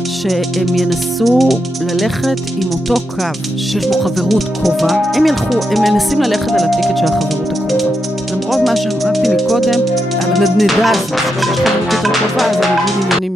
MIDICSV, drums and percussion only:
0, 0, Header, 1, 2, 480
1, 0, Start_track
1, 0, Tempo, 483871
1, 1013, Time_signature, 4, 2, 24, 8
1, 13082, End_track
2, 0, Start_track
2, 0, Title_t, "Drums"
2, 52, Note_on_c, 9, 42, 60
2, 53, Note_on_c, 9, 82, 40
2, 151, Note_off_c, 9, 42, 0
2, 153, Note_off_c, 9, 82, 0
2, 196, Note_on_c, 9, 82, 19
2, 294, Note_off_c, 9, 82, 0
2, 294, Note_on_c, 9, 82, 64
2, 394, Note_off_c, 9, 82, 0
2, 433, Note_on_c, 9, 42, 45
2, 435, Note_on_c, 9, 82, 28
2, 532, Note_off_c, 9, 42, 0
2, 532, Note_on_c, 9, 42, 62
2, 534, Note_off_c, 9, 82, 0
2, 534, Note_on_c, 9, 82, 38
2, 631, Note_off_c, 9, 42, 0
2, 633, Note_off_c, 9, 82, 0
2, 673, Note_on_c, 9, 42, 31
2, 675, Note_on_c, 9, 82, 19
2, 772, Note_off_c, 9, 42, 0
2, 773, Note_off_c, 9, 82, 0
2, 773, Note_on_c, 9, 82, 67
2, 872, Note_off_c, 9, 82, 0
2, 914, Note_on_c, 9, 42, 46
2, 916, Note_on_c, 9, 82, 31
2, 1013, Note_off_c, 9, 42, 0
2, 1013, Note_on_c, 9, 42, 55
2, 1015, Note_off_c, 9, 82, 0
2, 1015, Note_on_c, 9, 82, 38
2, 1112, Note_off_c, 9, 42, 0
2, 1114, Note_off_c, 9, 82, 0
2, 1156, Note_on_c, 9, 82, 21
2, 1254, Note_off_c, 9, 82, 0
2, 1254, Note_on_c, 9, 82, 72
2, 1353, Note_off_c, 9, 82, 0
2, 1394, Note_on_c, 9, 42, 45
2, 1396, Note_on_c, 9, 82, 29
2, 1494, Note_off_c, 9, 42, 0
2, 1494, Note_on_c, 9, 42, 58
2, 1495, Note_off_c, 9, 82, 0
2, 1496, Note_on_c, 9, 82, 42
2, 1593, Note_off_c, 9, 42, 0
2, 1595, Note_off_c, 9, 82, 0
2, 1636, Note_on_c, 9, 42, 31
2, 1637, Note_on_c, 9, 82, 20
2, 1734, Note_off_c, 9, 82, 0
2, 1734, Note_on_c, 9, 82, 69
2, 1735, Note_off_c, 9, 42, 0
2, 1833, Note_off_c, 9, 82, 0
2, 1875, Note_on_c, 9, 42, 46
2, 1876, Note_on_c, 9, 82, 29
2, 1973, Note_off_c, 9, 42, 0
2, 1973, Note_on_c, 9, 42, 59
2, 1975, Note_off_c, 9, 82, 0
2, 1975, Note_on_c, 9, 82, 41
2, 2072, Note_off_c, 9, 42, 0
2, 2074, Note_off_c, 9, 82, 0
2, 2116, Note_on_c, 9, 82, 20
2, 2215, Note_off_c, 9, 82, 0
2, 2215, Note_on_c, 9, 82, 67
2, 2314, Note_off_c, 9, 82, 0
2, 2355, Note_on_c, 9, 42, 43
2, 2356, Note_on_c, 9, 82, 29
2, 2453, Note_off_c, 9, 42, 0
2, 2453, Note_on_c, 9, 42, 59
2, 2455, Note_off_c, 9, 82, 0
2, 2455, Note_on_c, 9, 82, 39
2, 2553, Note_off_c, 9, 42, 0
2, 2554, Note_off_c, 9, 82, 0
2, 2595, Note_on_c, 9, 42, 31
2, 2597, Note_on_c, 9, 82, 19
2, 2694, Note_off_c, 9, 42, 0
2, 2695, Note_off_c, 9, 82, 0
2, 2695, Note_on_c, 9, 82, 69
2, 2795, Note_off_c, 9, 82, 0
2, 2836, Note_on_c, 9, 42, 47
2, 2837, Note_on_c, 9, 82, 29
2, 2934, Note_off_c, 9, 42, 0
2, 2934, Note_on_c, 9, 42, 58
2, 2935, Note_off_c, 9, 82, 0
2, 2935, Note_on_c, 9, 82, 40
2, 3033, Note_off_c, 9, 42, 0
2, 3035, Note_off_c, 9, 82, 0
2, 3077, Note_on_c, 9, 82, 22
2, 3175, Note_off_c, 9, 82, 0
2, 3175, Note_on_c, 9, 82, 76
2, 3274, Note_off_c, 9, 82, 0
2, 3316, Note_on_c, 9, 42, 45
2, 3317, Note_on_c, 9, 82, 31
2, 3415, Note_off_c, 9, 42, 0
2, 3415, Note_on_c, 9, 42, 59
2, 3416, Note_off_c, 9, 82, 0
2, 3416, Note_on_c, 9, 82, 41
2, 3514, Note_off_c, 9, 42, 0
2, 3515, Note_off_c, 9, 82, 0
2, 3557, Note_on_c, 9, 82, 20
2, 3655, Note_off_c, 9, 82, 0
2, 3655, Note_on_c, 9, 82, 71
2, 3754, Note_off_c, 9, 82, 0
2, 3796, Note_on_c, 9, 42, 47
2, 3797, Note_on_c, 9, 82, 32
2, 3893, Note_off_c, 9, 42, 0
2, 3893, Note_on_c, 9, 42, 62
2, 3895, Note_off_c, 9, 82, 0
2, 3895, Note_on_c, 9, 82, 44
2, 3993, Note_off_c, 9, 42, 0
2, 3994, Note_off_c, 9, 82, 0
2, 4037, Note_on_c, 9, 82, 20
2, 4135, Note_off_c, 9, 82, 0
2, 4135, Note_on_c, 9, 82, 72
2, 4234, Note_off_c, 9, 82, 0
2, 4274, Note_on_c, 9, 42, 47
2, 4276, Note_on_c, 9, 82, 31
2, 4372, Note_off_c, 9, 42, 0
2, 4372, Note_on_c, 9, 42, 62
2, 4373, Note_off_c, 9, 82, 0
2, 4373, Note_on_c, 9, 82, 43
2, 4471, Note_off_c, 9, 42, 0
2, 4473, Note_off_c, 9, 82, 0
2, 4514, Note_on_c, 9, 42, 32
2, 4516, Note_on_c, 9, 82, 20
2, 4613, Note_off_c, 9, 42, 0
2, 4613, Note_off_c, 9, 82, 0
2, 4613, Note_on_c, 9, 82, 71
2, 4712, Note_off_c, 9, 82, 0
2, 4753, Note_on_c, 9, 42, 46
2, 4754, Note_on_c, 9, 82, 30
2, 4851, Note_off_c, 9, 42, 0
2, 4851, Note_on_c, 9, 42, 59
2, 4853, Note_off_c, 9, 82, 0
2, 4853, Note_on_c, 9, 82, 41
2, 4951, Note_off_c, 9, 42, 0
2, 4952, Note_off_c, 9, 82, 0
2, 4996, Note_on_c, 9, 82, 23
2, 5094, Note_off_c, 9, 82, 0
2, 5094, Note_on_c, 9, 82, 76
2, 5193, Note_off_c, 9, 82, 0
2, 5233, Note_on_c, 9, 42, 49
2, 5235, Note_on_c, 9, 82, 31
2, 5332, Note_off_c, 9, 42, 0
2, 5332, Note_on_c, 9, 42, 60
2, 5334, Note_off_c, 9, 82, 0
2, 5334, Note_on_c, 9, 82, 44
2, 5432, Note_off_c, 9, 42, 0
2, 5433, Note_off_c, 9, 82, 0
2, 5474, Note_on_c, 9, 42, 31
2, 5475, Note_on_c, 9, 82, 20
2, 5573, Note_off_c, 9, 42, 0
2, 5573, Note_off_c, 9, 82, 0
2, 5573, Note_on_c, 9, 82, 75
2, 5672, Note_off_c, 9, 82, 0
2, 5713, Note_on_c, 9, 42, 48
2, 5714, Note_on_c, 9, 82, 33
2, 5812, Note_off_c, 9, 42, 0
2, 5812, Note_on_c, 9, 42, 62
2, 5813, Note_off_c, 9, 82, 0
2, 5813, Note_on_c, 9, 82, 43
2, 5911, Note_off_c, 9, 42, 0
2, 5913, Note_off_c, 9, 82, 0
2, 5956, Note_on_c, 9, 82, 21
2, 6053, Note_off_c, 9, 82, 0
2, 6053, Note_on_c, 9, 82, 74
2, 6152, Note_off_c, 9, 82, 0
2, 6192, Note_on_c, 9, 42, 50
2, 6194, Note_on_c, 9, 82, 31
2, 6290, Note_off_c, 9, 42, 0
2, 6290, Note_on_c, 9, 42, 61
2, 6292, Note_off_c, 9, 82, 0
2, 6292, Note_on_c, 9, 82, 46
2, 6390, Note_off_c, 9, 42, 0
2, 6391, Note_off_c, 9, 82, 0
2, 6433, Note_on_c, 9, 42, 32
2, 6434, Note_on_c, 9, 82, 20
2, 6532, Note_off_c, 9, 42, 0
2, 6533, Note_off_c, 9, 82, 0
2, 6533, Note_on_c, 9, 82, 76
2, 6632, Note_off_c, 9, 82, 0
2, 6673, Note_on_c, 9, 42, 46
2, 6675, Note_on_c, 9, 82, 31
2, 6772, Note_off_c, 9, 42, 0
2, 6772, Note_on_c, 9, 42, 61
2, 6773, Note_off_c, 9, 82, 0
2, 6773, Note_on_c, 9, 82, 43
2, 6871, Note_off_c, 9, 42, 0
2, 6872, Note_off_c, 9, 82, 0
2, 6914, Note_on_c, 9, 82, 22
2, 7013, Note_off_c, 9, 82, 0
2, 7013, Note_on_c, 9, 82, 81
2, 7112, Note_off_c, 9, 82, 0
2, 7153, Note_on_c, 9, 42, 50
2, 7154, Note_on_c, 9, 82, 32
2, 7251, Note_off_c, 9, 42, 0
2, 7251, Note_on_c, 9, 42, 63
2, 7252, Note_off_c, 9, 82, 0
2, 7252, Note_on_c, 9, 82, 46
2, 7350, Note_off_c, 9, 42, 0
2, 7352, Note_off_c, 9, 82, 0
2, 7395, Note_on_c, 9, 82, 21
2, 7493, Note_off_c, 9, 82, 0
2, 7493, Note_on_c, 9, 82, 72
2, 7592, Note_off_c, 9, 82, 0
2, 7633, Note_on_c, 9, 42, 50
2, 7634, Note_on_c, 9, 82, 33
2, 7731, Note_off_c, 9, 42, 0
2, 7731, Note_on_c, 9, 42, 66
2, 7733, Note_off_c, 9, 82, 0
2, 7733, Note_on_c, 9, 82, 46
2, 7831, Note_off_c, 9, 42, 0
2, 7832, Note_off_c, 9, 82, 0
2, 7875, Note_on_c, 9, 82, 20
2, 7973, Note_off_c, 9, 82, 0
2, 7973, Note_on_c, 9, 82, 76
2, 8072, Note_off_c, 9, 82, 0
2, 8114, Note_on_c, 9, 42, 52
2, 8115, Note_on_c, 9, 82, 32
2, 8212, Note_off_c, 9, 42, 0
2, 8212, Note_on_c, 9, 42, 65
2, 8214, Note_off_c, 9, 82, 0
2, 8214, Note_on_c, 9, 82, 47
2, 8311, Note_off_c, 9, 42, 0
2, 8313, Note_off_c, 9, 82, 0
2, 8355, Note_on_c, 9, 42, 34
2, 8356, Note_on_c, 9, 82, 21
2, 8454, Note_off_c, 9, 42, 0
2, 8455, Note_off_c, 9, 82, 0
2, 8455, Note_on_c, 9, 82, 75
2, 8554, Note_off_c, 9, 82, 0
2, 8594, Note_on_c, 9, 42, 51
2, 8596, Note_on_c, 9, 82, 34
2, 8692, Note_off_c, 9, 42, 0
2, 8692, Note_on_c, 9, 42, 61
2, 8693, Note_off_c, 9, 82, 0
2, 8693, Note_on_c, 9, 82, 43
2, 8791, Note_off_c, 9, 42, 0
2, 8792, Note_off_c, 9, 82, 0
2, 8834, Note_on_c, 9, 42, 37
2, 8835, Note_on_c, 9, 82, 22
2, 8933, Note_off_c, 9, 42, 0
2, 8934, Note_off_c, 9, 82, 0
2, 8934, Note_on_c, 9, 82, 76
2, 9033, Note_off_c, 9, 82, 0
2, 9075, Note_on_c, 9, 42, 47
2, 9076, Note_on_c, 9, 82, 33
2, 9172, Note_off_c, 9, 42, 0
2, 9172, Note_on_c, 9, 42, 64
2, 9174, Note_off_c, 9, 82, 0
2, 9174, Note_on_c, 9, 82, 43
2, 9272, Note_off_c, 9, 42, 0
2, 9273, Note_off_c, 9, 82, 0
2, 9313, Note_on_c, 9, 42, 36
2, 9315, Note_on_c, 9, 82, 21
2, 9412, Note_off_c, 9, 42, 0
2, 9413, Note_off_c, 9, 82, 0
2, 9413, Note_on_c, 9, 82, 73
2, 9512, Note_off_c, 9, 82, 0
2, 9553, Note_on_c, 9, 42, 52
2, 9555, Note_on_c, 9, 82, 32
2, 9652, Note_off_c, 9, 42, 0
2, 9652, Note_on_c, 9, 42, 68
2, 9654, Note_off_c, 9, 82, 0
2, 9654, Note_on_c, 9, 82, 44
2, 9751, Note_off_c, 9, 42, 0
2, 9753, Note_off_c, 9, 82, 0
2, 9794, Note_on_c, 9, 42, 35
2, 9795, Note_on_c, 9, 82, 21
2, 9893, Note_off_c, 9, 42, 0
2, 9893, Note_off_c, 9, 82, 0
2, 9893, Note_on_c, 9, 82, 76
2, 9992, Note_off_c, 9, 82, 0
2, 10032, Note_on_c, 9, 42, 51
2, 10034, Note_on_c, 9, 82, 33
2, 10130, Note_off_c, 9, 42, 0
2, 10130, Note_on_c, 9, 42, 66
2, 10131, Note_off_c, 9, 82, 0
2, 10131, Note_on_c, 9, 82, 43
2, 10229, Note_off_c, 9, 42, 0
2, 10231, Note_off_c, 9, 82, 0
2, 10272, Note_on_c, 9, 42, 36
2, 10274, Note_on_c, 9, 82, 21
2, 10372, Note_off_c, 9, 42, 0
2, 10372, Note_off_c, 9, 82, 0
2, 10372, Note_on_c, 9, 82, 77
2, 10472, Note_off_c, 9, 82, 0
2, 10513, Note_on_c, 9, 42, 51
2, 10514, Note_on_c, 9, 82, 33
2, 10610, Note_off_c, 9, 42, 0
2, 10610, Note_on_c, 9, 42, 83
2, 10611, Note_off_c, 9, 42, 0
2, 10611, Note_on_c, 9, 39, 45
2, 10611, Note_on_c, 9, 42, 61
2, 10614, Note_off_c, 9, 82, 0
2, 10710, Note_off_c, 9, 39, 0
2, 10710, Note_off_c, 9, 42, 0
2, 10753, Note_on_c, 9, 76, 59
2, 10851, Note_on_c, 9, 46, 103
2, 10852, Note_off_c, 9, 76, 0
2, 10853, Note_on_c, 9, 42, 61
2, 10950, Note_off_c, 9, 46, 0
2, 10952, Note_off_c, 9, 42, 0
2, 10994, Note_on_c, 9, 42, 49
2, 11090, Note_off_c, 9, 42, 0
2, 11090, Note_on_c, 9, 42, 89
2, 11091, Note_on_c, 9, 38, 118
2, 11092, Note_off_c, 9, 42, 0
2, 11092, Note_on_c, 9, 39, 49
2, 11092, Note_on_c, 9, 42, 66
2, 11190, Note_off_c, 9, 38, 0
2, 11191, Note_off_c, 9, 39, 0
2, 11191, Note_off_c, 9, 42, 0
2, 11239, Note_on_c, 9, 42, 47
2, 11332, Note_on_c, 9, 46, 97
2, 11332, Note_on_c, 9, 76, 58
2, 11334, Note_off_c, 9, 42, 0
2, 11334, Note_on_c, 9, 42, 69
2, 11431, Note_off_c, 9, 46, 0
2, 11431, Note_off_c, 9, 76, 0
2, 11433, Note_off_c, 9, 42, 0
2, 11466, Note_on_c, 9, 38, 51
2, 11474, Note_on_c, 9, 42, 55
2, 11566, Note_off_c, 9, 38, 0
2, 11569, Note_off_c, 9, 42, 0
2, 11569, Note_on_c, 9, 42, 84
2, 11573, Note_off_c, 9, 42, 0
2, 11573, Note_on_c, 9, 39, 48
2, 11573, Note_on_c, 9, 42, 66
2, 11672, Note_off_c, 9, 39, 0
2, 11672, Note_off_c, 9, 42, 0
2, 11716, Note_on_c, 9, 42, 44
2, 11811, Note_off_c, 9, 42, 0
2, 11811, Note_on_c, 9, 42, 59
2, 11812, Note_on_c, 9, 46, 91
2, 11910, Note_off_c, 9, 42, 0
2, 11911, Note_off_c, 9, 46, 0
2, 11953, Note_on_c, 9, 42, 53
2, 11953, Note_on_c, 9, 76, 73
2, 12044, Note_off_c, 9, 42, 0
2, 12044, Note_on_c, 9, 42, 96
2, 12048, Note_on_c, 9, 38, 118
2, 12051, Note_off_c, 9, 42, 0
2, 12051, Note_on_c, 9, 39, 51
2, 12051, Note_on_c, 9, 42, 70
2, 12053, Note_off_c, 9, 76, 0
2, 12148, Note_off_c, 9, 38, 0
2, 12150, Note_off_c, 9, 39, 0
2, 12150, Note_off_c, 9, 42, 0
2, 12193, Note_on_c, 9, 42, 36
2, 12291, Note_on_c, 9, 46, 102
2, 12292, Note_off_c, 9, 42, 0
2, 12293, Note_on_c, 9, 38, 61
2, 12298, Note_on_c, 9, 42, 71
2, 12390, Note_off_c, 9, 46, 0
2, 12393, Note_off_c, 9, 38, 0
2, 12397, Note_off_c, 9, 42, 0
2, 12432, Note_on_c, 9, 42, 52
2, 12531, Note_off_c, 9, 42, 0
2, 12531, Note_on_c, 9, 39, 48
2, 12531, Note_on_c, 9, 42, 63
2, 12539, Note_off_c, 9, 42, 0
2, 12539, Note_on_c, 9, 42, 83
2, 12630, Note_off_c, 9, 39, 0
2, 12639, Note_off_c, 9, 42, 0
2, 12673, Note_on_c, 9, 76, 62
2, 12677, Note_on_c, 9, 38, 49
2, 12767, Note_on_c, 9, 42, 63
2, 12770, Note_on_c, 9, 46, 113
2, 12772, Note_off_c, 9, 76, 0
2, 12776, Note_off_c, 9, 38, 0
2, 12867, Note_off_c, 9, 42, 0
2, 12869, Note_off_c, 9, 46, 0
2, 12912, Note_on_c, 9, 42, 50
2, 13009, Note_on_c, 9, 38, 99
2, 13010, Note_off_c, 9, 42, 0
2, 13010, Note_on_c, 9, 39, 53
2, 13010, Note_on_c, 9, 42, 90
2, 13082, Note_off_c, 9, 38, 0
2, 13082, Note_off_c, 9, 39, 0
2, 13082, Note_off_c, 9, 42, 0
2, 13082, End_track
0, 0, End_of_file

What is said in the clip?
שהם ינסו ללכת עם אותו קו שיש בו חברות קרובה. הם ילכו, הם מנסים ללכת על הטיקט של החברות הקרובה. למרות מה שאמרתי מקודם, על הנדנדה הזו, שכשיש חברות יותר קרובה, אז הניגוד עניינים